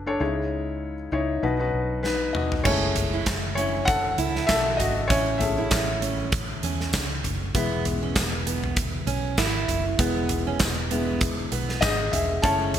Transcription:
0.00 0.16 F#1 medium
0.00 0.06 D4 medium
0.00 0.07 A4 medium
0.00 0.22 B4 medium
0.06 0.17 D4 medium
0.06 0.17 A4 medium
0.06 0.18 C#5 medium
0.20 1.08 C#2 medium
0.20 1.08 C#3 medium
0.20 1.08 G#3 medium
0.20 0.94 D#4 medium
0.20 0.94 E4 medium
0.20 0.94 C#5 medium
1.12 1.41 C#2 medium
1.12 1.41 D#4 medium
1.12 1.43 E4 medium
1.12 1.43 C#5 medium
1.42 1.71 B1 medium
1.42 2.31 B2 medium
1.42 2.31 F#3 medium
1.42 1.56 D#4 medium
1.42 1.57 F#4 medium
1.42 1.57 B4 medium
1.59 2.04 D#4 medium
1.59 2.34 F#4 medium
1.59 2.01 B4 medium
1.73 2.31 B1 medium
2.03 2.33 D#4 medium
2.03 2.35 B4 medium
2.03 snare soft
2.33 2.64 F#4 soft
2.33 2.65 D#5 medium
2.33 mid tom medium
2.52 floor tom medium
2.64 3.23 F#1 loud
2.64 3.53 G#3 medium
2.64 3.53 A3 soft
2.64 2.94 C#4 medium
2.64 3.54 E4 medium
2.64 3.54 C#5 medium
2.64 kick loud
2.64 crash medium
2.96 closed hi-hat medium
2.96 floor tom medium
3.13 3.26 E4 medium
3.26 4.14 F#1 medium
3.26 kick loud
3.26 snare loud
3.26 clap medium
3.26 closed hi-hat medium
3.26 tambourine medium
3.55 3.86 C#4 medium
3.55 3.65 E4 medium
3.55 3.62 C#5 medium
3.55 closed hi-hat medium
3.85 4.45 A4 medium
3.85 4.50 F#5 loud
3.85 kick loud
3.85 closed hi-hat medium
4.18 4.47 C#2 medium
4.18 4.47 E4 medium
4.18 closed hi-hat medium
4.36 snare soft
4.47 4.77 B1 medium
4.47 4.94 F#4 medium
4.47 4.78 A4 medium
4.47 4.79 E5 loud
4.47 kick medium
4.47 snare loud
4.47 clap medium
4.47 closed hi-hat medium
4.47 tambourine medium
4.77 5.08 G#1 medium
4.77 5.08 F#4 medium
4.77 5.10 D#5 medium
4.77 closed hi-hat medium
4.77 floor tom medium
5.08 5.67 A1 loud
5.08 5.39 C#4 loud
5.08 5.39 E4 medium
5.08 5.40 C#5 medium
5.08 kick loud
5.08 closed hi-hat medium
5.38 7.50 A3 medium
5.38 7.50 C#4 soft
5.38 7.51 E4 medium
5.38 7.20 G#4 medium
5.38 7.19 E5 medium
5.38 closed hi-hat medium
5.38 floor tom medium
5.58 5.71 E4 medium
5.71 6.59 A1 loud
5.71 kick loud
5.71 snare loud
5.71 clap medium
5.71 closed hi-hat medium
5.71 tambourine medium
6.02 6.31 C#4 medium
6.02 closed hi-hat medium
6.32 kick loud
6.32 closed hi-hat medium
6.63 6.92 E2 medium
6.63 7.08 C#4 medium
6.63 closed hi-hat medium
6.80 snare soft
6.93 7.22 C#2 loud
6.93 kick loud
6.93 snare medium
6.93 clap medium
6.93 closed hi-hat medium
6.93 tambourine medium
7.24 7.53 F#1 medium
7.24 closed hi-hat medium
7.24 floor tom medium
7.55 8.12 E1 loud
7.55 9.95 G#3 medium
7.55 7.84 B3 medium
7.55 9.95 B3 medium
7.55 9.96 E4 medium
7.55 kick loud
7.55 closed hi-hat medium
7.85 closed hi-hat medium
7.85 floor tom medium
8.03 8.15 C#4 medium
8.16 9.04 E1 loud
8.16 kick loud
8.16 snare loud
8.16 clap medium
8.16 closed hi-hat medium
8.16 tambourine medium
8.46 8.75 B3 medium
8.46 closed hi-hat medium
8.64 floor tom medium
8.76 kick loud
8.76 closed hi-hat medium
9.07 9.36 B1 medium
9.07 9.36 C#4 medium
9.07 closed hi-hat medium
9.38 9.66 G#1 loud
9.38 9.83 E4 medium
9.38 kick medium
9.38 snare medium
9.38 clap medium
9.38 closed hi-hat medium
9.38 tambourine medium
9.68 9.97 F#1 medium
9.68 closed hi-hat medium
9.68 floor tom medium
9.99 10.56 E1 loud
9.99 10.87 G#3 medium
9.99 10.87 B3 medium
9.99 10.28 B3 loud
9.99 10.87 E4 medium
9.99 kick loud
9.99 closed hi-hat medium
10.29 closed hi-hat medium
10.29 floor tom medium
10.47 10.60 C#4 medium
10.59 11.48 E1 medium
10.59 kick loud
10.59 snare loud
10.59 clap medium
10.59 closed hi-hat medium
10.59 tambourine medium
10.91 11.18 G#3 soft
10.91 11.20 B3 medium
10.91 11.19 B3 soft
10.91 11.19 E4 medium
10.91 closed hi-hat medium
11.21 kick loud
11.21 closed hi-hat medium
11.52 11.80 B1 medium
11.52 11.97 B3 medium
11.52 closed hi-hat medium
11.69 snare soft
11.81 12.11 G#1 loud
11.81 12.11 G#4 medium
11.81 12.10 D#5 medium
11.81 kick medium
11.81 snare medium
11.81 clap medium
11.81 closed hi-hat medium
11.81 tambourine medium
12.11 12.41 E1 medium
12.11 12.42 G#4 medium
12.11 12.44 E5 medium
12.11 closed hi-hat medium
12.11 floor tom medium
12.42 12.79 F#1 loud
12.42 12.79 G#3 medium
12.42 12.79 A3 soft
12.42 12.72 C#4 loud
12.42 12.79 E4 medium
12.42 12.79 C#5 medium
12.42 12.79 A5 loud
12.42 kick loud
12.42 closed hi-hat medium
12.74 closed hi-hat medium
12.74 floor tom medium

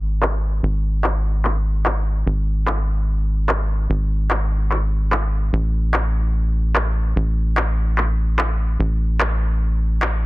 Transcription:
0.00 0.61 G#1 medium
0.22 clap loud
0.63 2.24 G#1 medium
1.04 clap loud
1.45 clap medium
1.86 clap loud
2.26 3.88 G#1 medium
2.67 clap loud
3.49 clap loud
3.90 5.51 G#1 medium
4.31 clap loud
4.71 clap medium
5.12 clap loud
5.53 7.14 A1 medium
5.94 clap loud
6.75 clap loud
7.16 8.78 A1 medium
7.57 clap loud
7.98 clap medium
8.39 clap loud
8.80 10.25 A1 medium
9.20 clap loud
10.02 clap loud

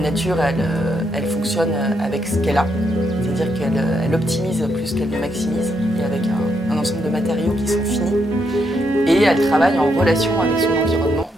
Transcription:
0.00 2.26 C#2 soft
0.00 1.01 E3 soft
0.00 0.25 B4 soft
0.13 0.48 G#3 soft
0.34 0.69 B4 soft
0.56 0.91 G#2 soft
0.79 1.13 B4 soft
0.99 2.30 G#3 medium
0.99 1.35 G#3 soft
1.22 1.56 B4 soft
1.44 1.78 G#2 soft
1.65 2.00 B4 soft
1.87 2.21 G#3 soft
2.09 2.31 B4 soft
2.30 4.87 E2 soft
2.30 3.63 F#3 medium
2.53 2.87 B4 soft
2.74 3.08 A3 soft
2.96 3.30 B4 soft
3.18 3.52 B2 soft
3.40 3.74 B4 soft
3.61 4.48 E3 soft
3.61 3.96 A3 soft
3.83 4.17 B4 soft
4.05 4.39 B2 soft
4.27 4.61 B4 soft
4.49 4.82 A3 soft
4.69 4.90 B4 soft
4.91 7.42 D2 soft
4.91 7.48 F#3 medium
5.12 5.46 B4 soft
5.34 5.67 A3 soft
5.56 5.89 B4 soft
5.77 6.10 A2 soft
5.98 6.31 B4 soft
6.19 6.53 A3 soft
6.39 6.73 B4 soft
6.63 6.96 A2 soft
6.82 7.16 B4 soft
7.04 7.38 A3 soft
7.25 7.46 B4 soft
7.46 9.95 C#2 soft
7.46 8.33 G#3 medium
7.68 8.01 G#4 soft
7.89 8.23 B3 soft
8.11 8.44 G#4 soft
8.31 8.65 G#2 soft
8.31 8.74 B3 medium
8.52 8.86 G#4 soft
8.72 9.07 B3 soft
8.72 10.00 C#4 medium
8.94 9.28 G#4 soft
9.16 9.49 G#2 soft
9.37 9.70 G#4 soft
9.57 9.91 B3 soft
9.80 10.00 G#4 soft
9.99 11.23 A1 soft
9.99 11.23 E4 medium
10.19 10.53 A4 soft
10.41 10.74 B3 soft
10.63 10.96 A4 soft
10.84 11.17 E2 soft
11.05 11.23 A4 soft

